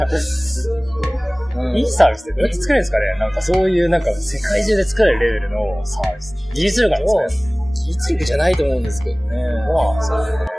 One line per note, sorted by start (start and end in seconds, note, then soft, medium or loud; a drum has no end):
0.00 0.24 C2 medium
0.00 10.47 A#3 medium
0.00 2.29 D#4 medium
0.00 4.30 C5 medium
0.00 4.31 D5 medium
0.27 2.12 C2 medium
1.03 finger snap medium
1.03 kick loud
2.29 4.76 G1 medium
2.36 8.44 G4 medium
3.07 9.30 F5 medium
3.37 9.31 A4 medium
3.54 finger snap loud
3.54 kick loud
4.79 5.24 G1 loud
5.28 7.12 G1 medium
6.04 finger snap medium
6.04 kick loud
7.28 9.76 C2 loud
7.76 10.47 D#4 medium
7.76 10.47 C5 medium
8.22 mid tom medium
8.53 finger snap medium
8.53 kick loud
8.76 10.47 D5 medium
8.85 mid tom medium
9.79 10.24 C2 loud
10.28 10.47 C2 medium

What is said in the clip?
うん。いいサービスってどうやって作れるんですかね？なんかそういう、なんか世界中で作れるレベルのサービス。技術力なんですかね？技術力じゃないと思うんですけどね。そうなんですかね。